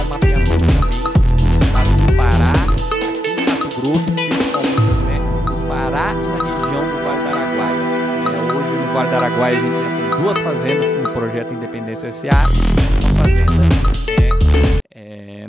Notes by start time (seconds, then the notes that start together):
Already playing: E4 B4 A5
0.13 closed hi-hat, shaker
0.22 G4, kick, closed hi-hat, shaker
0.36 E2 G4, closed hi-hat
0.45 closed hi-hat, open hi-hat, shaker
0.59 closed hi-hat, shaker
0.68 kick, snare, closed hi-hat, shaker
0.82 closed hi-hat, high woodblock
0.92 closed hi-hat, open hi-hat, shaker
1.05 snare, closed hi-hat, high woodblock, shaker
1.15 E1, kick, closed hi-hat, shaker
1.29 closed hi-hat
1.38 closed hi-hat, open hi-hat, shaker
1.52 closed hi-hat, shaker
1.61 G1, kick, snare, closed hi-hat, shaker
1.75 G3 B3 E4 B4, snare, closed hi-hat, high woodblock
1.85 closed hi-hat, open hi-hat, shaker
1.99 closed hi-hat, shaker
2.08 E2 G4, kick, closed hi-hat, shaker
2.22 closed hi-hat
2.31 E2, closed hi-hat, open hi-hat, shaker
2.45 closed hi-hat, shaker
2.54 G1, kick, snare, closed hi-hat, shaker
2.68 closed hi-hat, high woodblock
2.77 closed hi-hat, open hi-hat, shaker
2.91 A4, closed hi-hat, high woodblock, shaker
3.01 snare, closed hi-hat, shaker
3.14 snare, closed hi-hat
3.24 A4, closed hi-hat, open hi-hat, shaker
3.38 A4, snare, closed hi-hat, shaker
3.47 snare, closed hi-hat, shaker
3.61 closed hi-hat, high woodblock
3.71 open hi-hat, shaker
3.84 closed hi-hat, shaker
3.94 snare, closed hi-hat, high tom, shaker
4.07 snare, closed hi-hat, high tom
4.17 B4, closed hi-hat, open hi-hat, shaker
4.31 snare, closed hi-hat, shaker
4.40 snare, closed hi-hat, shaker
4.47 snare, closed hi-hat
4.54 snare, closed hi-hat, high woodblock
4.59 snare, closed hi-hat
4.63 snare, closed hi-hat, open hi-hat, shaker
4.78 snare, closed hi-hat, mid tom, high woodblock, shaker
4.87 E3 G3 B3 E4 G4 B4, impact
5.14 E5
5.47 high woodblock
5.61 B4
6.40 high woodblock
6.63 high woodblock
7.33 high woodblock
8.26 high woodblock
8.50 high woodblock
8.59 G3 B3 E4 B4
9.19 high woodblock
9.52 G4
10.12 high woodblock
10.36 A4, high woodblock
10.69 A4
10.82 A4
11.05 high woodblock
12.31 E1, kick, closed hi-hat, crash, shaker
12.45 closed hi-hat, high woodblock
12.55 closed hi-hat, open hi-hat, shaker
12.68 closed hi-hat, shaker
12.78 G1, kick, snare, closed hi-hat, shaker
12.91 snare, closed hi-hat
13.01 closed hi-hat, open hi-hat, shaker
13.15 shaker
13.24 E2 G4, kick, closed hi-hat, shaker
13.38 closed hi-hat
13.48 E2, closed hi-hat, open hi-hat, high woodblock, shaker
13.61 shaker
13.71 G1, kick, snare, closed hi-hat, shaker
13.85 closed hi-hat, high woodblock
13.94 closed hi-hat, open hi-hat, shaker
14.08 A4, closed hi-hat, shaker
14.18 kick, closed hi-hat, shaker
14.31 closed hi-hat, high woodblock
14.41 D2, closed hi-hat, open hi-hat, shaker
14.54 A4, snare, closed hi-hat, shaker
14.64 A4, kick, snare, closed hi-hat, shaker